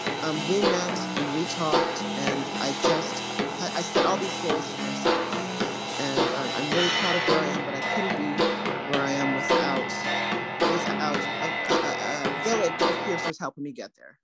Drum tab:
CC |----------------|----------------|----------------|x---x---x---x---|
HH |o-o-o-o-o-o-o-o-|o-o-o-o-o-o-o-o-|o-o-o-o-o-o-o-o-|----------------|
SD |----o-------o---|----o-------o---|----o-------o---|----o-------o---|
BD |o-----o-o-------|o-------o-------|o-----o-o-------|o-----o---o---o-|

CC |x---x---x---x---|x---x---x---x---|
HH |----------------|----------------|
SD |----o-------o---|----o-------o--o|
BD |o-----o---o---o-|o-------o-o-----|